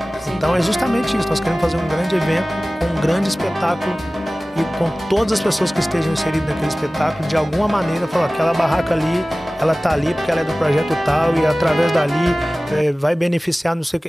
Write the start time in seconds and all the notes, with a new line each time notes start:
Already playing: A#1 A#2 G3 C#4 D#4 G4 C#5 D#5
0.01 pandeiro, tamborim, maracas
0.12 D#4 G4 C#5 D#5, pandeiro, tamborim, surdo
0.27 A#1 G3 C#4 D#4 G4 C#5 D#5, pandeiro, maracas, surdo
0.44 A#1 A#2 G4, pandeiro, tamborim, maracas, surdo
0.55 F4 D#5
0.60 G3 C#4 D#4 E4 G4 C#5, pandeiro, tamborim, maracas
0.71 D#4 F4 G4 C#5 D#5, pandeiro, tamborim
0.85 G3 C4 D#4 G4 C#5 D#5, pandeiro, maracas, surdo
1.02 G#1 G#2 G4 C5 D#5 G#5, pandeiro, tamborim, maracas, surdo
1.19 pandeiro, tamborim, maracas
1.30 G3 C4 D#4 G4 C5 D#5 G#5, pandeiro
1.44 F4 G4 C5 D#5 G#5, pandeiro, tamborim, maracas, surdo
1.62 D#2 D#3, pandeiro, maracas, surdo
1.77 G3 C4 D#4 C5 D#5 G#5, pandeiro, tamborim, maracas
1.89 D#4 G4 C5 D#5 G#5, pandeiro, tamborim
2.03 C5 D#5 G#5, pandeiro, maracas, surdo
2.20 G#1 G#2 G3 C4 D#4 G4 C5 D#5 G#5, pandeiro, tamborim, maracas, surdo
2.37 pandeiro, tamborim, maracas
2.49 G3 C4 D#4 G4 C5 D#5 G#5, pandeiro, tamborim, maracas, surdo
2.63 D#2 G4 C5 D#5 G#5, pandeiro, maracas, surdo
2.81 D2, pandeiro, tamborim, maracas, surdo
2.95 G3 C4 D#4 C5 D#5 G#5, pandeiro, tamborim, maracas
3.08 D4 G4 C5 D#5 G#5, pandeiro, tamborim
3.21 G3 B3 D4 D#4 C5 D#5 G#5, pandeiro, maracas, surdo
3.39 G1 G2 D4 F4 G4 B4 D5, pandeiro, tamborim, maracas, surdo
3.54 G4, pandeiro, tamborim, maracas
3.67 G3 B3 D4 G4 B4 D5, pandeiro
3.80 D4 D#4 G4 B4 D5, pandeiro, tamborim, maracas, surdo
3.98 D2 D3, pandeiro, maracas, surdo
4.13 G3 B3 D4 G4 B4 D5, pandeiro, tamborim, maracas
4.26 D4 G4 B4 D5, pandeiro, tamborim
4.38 G4 B4 D5, pandeiro, maracas, surdo
4.56 G1 G2 G3 B3 D4 G4 B4 D5, pandeiro, tamborim, maracas, surdo
4.74 pandeiro, tamborim, maracas
4.84 G3 B3 D4 G4 B4 D5, pandeiro, tamborim, surdo
4.99 D2 D4 G4 B4 D5, pandeiro, maracas, surdo
5.15 D2 D3, pandeiro, tamborim, maracas, surdo
5.32 G3 B3 D4 G4 B4 D5, pandeiro, tamborim, maracas
5.44 D4 G4 B4 D5, pandeiro, tamborim
5.57 G3 C4 D#4 G4 B4 D5, pandeiro, maracas, surdo
5.75 G#1 G#2 F4 G4 C5 D#5 G#5, pandeiro, tamborim, maracas, surdo
5.91 G4, pandeiro, tamborim, maracas
6.03 G3 C4 D#4 G4 C5 D#5 G#5, pandeiro, maracas
6.17 D#4 G4 C5 D#5 G#5, pandeiro, tamborim, maracas, surdo
6.34 D#2 D#3, pandeiro, maracas, surdo
6.50 G3 C4 D#4 C5 D#5 G#5, pandeiro, tamborim, maracas
6.62 D#4 G4 C5 D#5 G#5, pandeiro, tamborim, maracas
6.76 C5 D#5 G#5, pandeiro, maracas, surdo
6.93 G#1 G#2 G3 C4 D#4 G4 C5 D#5 G#5, pandeiro, tamborim, maracas, surdo
7.10 pandeiro, tamborim, maracas
7.22 G3 C4 D#4 G4 C5 D#5 G#5, pandeiro, tamborim, maracas
7.35 D#2 G4 C5 D#5 G#5, pandeiro, maracas, surdo
7.53 F1 D#3, pandeiro, tamborim, maracas, surdo
7.67 G3 C4 D#4 C5 D#5 G#5, pandeiro, tamborim, maracas
7.81 D4 G4 C5 D#5 G#5, pandeiro, tamborim
7.94 C4 D4 D#4 A4 C5 D#5 G#5, pandeiro, maracas, surdo
8.12 F#1 F#3 F#4 A4 C5 D5, pandeiro, tamborim, maracas, surdo
8.29 G4, pandeiro, tamborim, maracas
8.40 C4 D4 F#4 A4 C5 D5, pandeiro
8.53 E4 F#4 A4 C5 D5, pandeiro, tamborim, maracas, surdo
8.71 A1 F#3, pandeiro, maracas, surdo
8.87 C4 D4 A4 C5 D5, pandeiro, tamborim, maracas
8.99 E4 F#4 A4 C5 D5, pandeiro, tamborim, maracas
9.13 A4 C5 D5, pandeiro, maracas, surdo
9.30 F#1 F#3 C4 D4 F#4 A4 C5 D5, pandeiro, tamborim, maracas, surdo
9.47 pandeiro, tamborim, maracas
9.59 C4 D4 F#4 A4 C5 D5, pandeiro, tamborim, maracas
9.72 A1 F#4 A4 C5 D5, pandeiro, maracas, surdo
9.89 F#1 F#3, pandeiro, tamborim, maracas, surdo
10.05 C4 D4 A4 C5 D5, pandeiro, tamborim, maracas
10.17 F#4 G4 A4 C5, pandeiro, tamborim
10.21 D5
10.31 F3 B3 D4 G4 A4 C5 D5, pandeiro, maracas, surdo
10.49 G1 G2 F4 G4 B4 D5, pandeiro, tamborim, maracas, surdo
10.65 G#4, pandeiro, tamborim, maracas
10.76 F3 B3 D4 F4 G4 B4 D5, pandeiro, maracas
10.91 F4 G4 B4 D5, pandeiro, tamborim, maracas, surdo
11.07 D2 D3, pandeiro, maracas, surdo
11.22 F3 B3 D4 G4 B4 D5, pandeiro, tamborim, maracas
11.35 F4 G4 B4 D5, pandeiro, tamborim, maracas
11.48 G4 B4 D5, pandeiro, maracas, surdo
11.65 G1 G2 F3 B3 D4 F4 G4 G#4 B4 D5, pandeiro, tamborim, maracas, surdo
11.83 pandeiro, tamborim, maracas
11.93 F3 B3 D4 F4 G4 B4 D5, pandeiro, tamborim
12.08 D2 F4 G4 B4 D5, pandeiro, maracas, surdo
12.26 B1 D3, pandeiro, tamborim, maracas, surdo
12.40 F3 B3 D4 G4 B4 D5, pandeiro, tamborim, maracas
12.52 D4 F4 G4 B4 D5, pandeiro, tamborim, maracas
12.66 G3 A#3 D#4 G4 B4 D5, pandeiro, maracas, surdo